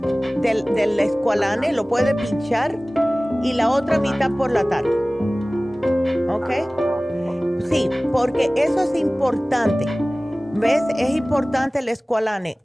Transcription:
\new Staff \with { instrumentName = "Felt piano" } { \time 6/8 \key a \phrygian \tempo 4. = 62 << { c''4 bes'8 c''4. | d''4. e''4. | des''4 aes'8 bes'4. | c''4. d''4. |
c''4 bes'8 c''4. | d''4. e''4. | } \\ { c,8 d'8 e'8 d'8 g,8 d'8 | a,,8 d'8 e'8 d'8 e,8 d'8 | des,8 f'8 g'8 f'8 aes,8 f'8 | f,8 f'8 g'8 f'8 f8 f'8 |
c,8 d'8 e'8 d'8 g,8 d'8 | a,,8 d'8 e'8 d'8 e,8 d'8 | } >> }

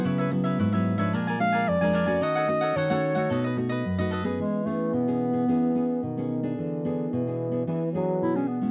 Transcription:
<<
  \new Staff \with { instrumentName = "Cavaquinho" } { \time 4/4 \key b \mixolydian \tempo 4 = 110 <e' b' cis'' e''>16 <b' cis'' e''>16 r16 <b' cis'' e''>16 <e' b' cis'' e''>16 <b' cis'' e''>8 <b' cis'' e''>16 <d' ais' d'' gis''>16 <ais' d'' gis''>16 r16 <ais' d'' gis''>8 <ais' d'' gis''>16 <d' ais' d'' gis''>16 <ais' d'' gis''>16 | <dis' a' cis'' fis''>16 <a' cis'' fis''>16 r16 <a' cis'' fis''>16 <dis' a' cis'' fis''>16 <a' cis'' fis''>8 <a' cis'' fis''>16 <a' b' dis''>16 <b' dis''>16 r16 <b' dis''>8 <b' dis''>16 <a' b' dis''>16 <b' dis''>16 | \key e \major r1 | r1 | }
  \new Staff \with { instrumentName = "Clarinet" } { \time 4/4 \key b \mixolydian r2 r8 eis''8 d''4 | dis''4 cis''4. r4. | \key e \major gis8 a8 b2~ b8 r8 | r2. e'16 cis'16 b8 | }
  \new Staff \with { instrumentName = "Nylon-string guitar" } { \time 4/4 \key b \mixolydian << { <fis b e'>8 <fis b e'>8. <fis b e'>8 <eis gis d'>8. <eis gis d'>8. <eis gis d'>8 <a cis' fis'>16~ | <a cis' fis'>8 <a cis' fis'>8. <a cis' fis'>8 <a dis' fis'>8. <a dis' fis'>8 r16 <a dis' fis'>8 <b cis' gis'>16~ | \key e \major <b cis' gis'>8 <b cis' gis'>8. <b cis' gis'>8 <b cis' gis'>16 <b cis' gis'>8 <b cis' gis'>8 r16 <b cis' gis'>8 <b d' gis'>16~ | <b d' gis'>8 <b d' gis'>8. <b d' gis'>8 <b d' gis'>16 <b d' gis'>16 r16 <b d' gis'>8. <b d' gis'>8 <gis cis' e'>16 | } \\ { cis4 gis,4 ais,4 eis,4 | dis4 dis4 b,4 fis,4 | e4 b,4 e4 b,4 | e4 b,4 e4 b,4 | } >> }
  \new Staff \with { instrumentName = "Trombone" } { \clef bass \time 4/4 \key b \mixolydian r1 | r1 | \key e \major e2 e4 dis4 | d4 e4 e8 fis4 r8 | }
>>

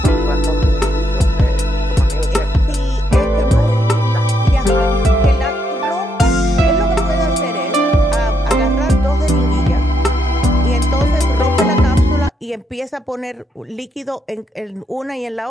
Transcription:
<<
  \new Staff \with { instrumentName = "String section" } { \time 4/4 \key g \mixolydian \tempo 4 = 78 << { e'''1 | d'''1 | d'''2.~ d'''8 c'''8~ | c'''1 | } \\ { <b' e'' a''>1 | <c' g'' b''>2 <f' c''>2 | <f c'' g''>2.~ <f c'' g''>8 <b e' g''>8~ | <b e' g''>2. <ges' bes' aes''>4 | } >> }
  \new Staff \with { instrumentName = "Synth keys" } { \time 4/4 \key g \mixolydian << { r1 | r2 r8 e''8 f''8 a''8 | <f' f''>8 <e' e''>4. <d' d''>4 <c' c''>8 <g g'>8~ | <g g'>8 r2. r8 | } \\ { <g d' e' f' a' b'>1 | <a g' b' c'' d''>2 <g g' a' c'' f''>2 | <f a c'>2.~ <f a c'>8 r8 | <e b d'>4. <e b d'>8 r4 <ges bes c'>4 | } >> }
  \new Staff \with { instrumentName = "Steel-string acoustic guitar" } { \time 4/4 \key g \mixolydian r1 | r1 | r1 | r2 r16 d'16 <g e'>16 <b g'>16 <c' aes'>16 <ges ees'>8. | }
  \new Staff \with { instrumentName = "808-style bass" } { \clef bass \time 4/4 \key g \mixolydian g,,8. g,,8. g,,4 g,,8. g,,8. | a,,8 a,4~ a,16 g,,8. b,,8 r4 | g,,8 g,,4 r8. g,,4~ g,,16 c,8~ | c,8 c,4 c,8. c,8 e,16 r16 ees,8. | }
  \new DrumStaff \with { instrumentName = "Drums" } \drummode { \time 4/4 <hh bd>8 hh16 bd16 <hh ss>8 <hh bd>16 bd16 \tuplet 3/2 { hh16 r16 r16 <hh bd>16 hh16 hh16 } <hh ss>16 bd16 hh8 | <hh bd>8 <hh bd>8 <hh ss>8 hh16 bd16 hh8 <hh bd>16 bd16 r4 | <cymc hh bd>8 bd8 <hh ss>8 hh8 hh16 bd16 hh8 <hh ss>8 <hh bd>8 | hh8 bd8 <hh ss>8 <hh bd>8 hh16 bd16 hh8 <hh ss>16 <bd ss>16 <hh bd>8 | }
>>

